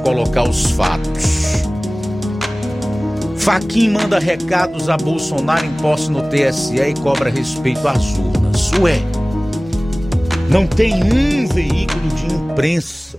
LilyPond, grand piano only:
\new Staff \with { instrumentName = "Grand piano" } { \clef bass \time 4/4 \key ees \phrygian \tempo 4 = 152 <ees ees' ees''>8 ges8 ees8 bes8 ees8 ees'8 ees8 ees''8 | aes,8 ges8 aes,8 aes8 aes,8 ces'8 aes,8 ees'8 | e8 gis8 e8 b8 e8 e'8 e8 e''8 | ees8 ges8 ees8 bes8 ees8 ees'8 ees8 ees''8 |
ees8 ges8 ees8 bes8 ees8 ees'8 ees8 ees''8 | aes,8 ges8 aes,8 aes8 aes,8 ces'8 aes,8 ees'8 | e8 gis8 e8 b8 e8 e'8 e8 e''8 | ees8 ges8 ees8 bes8 ees8 ees'8 ees8 ees''8 | }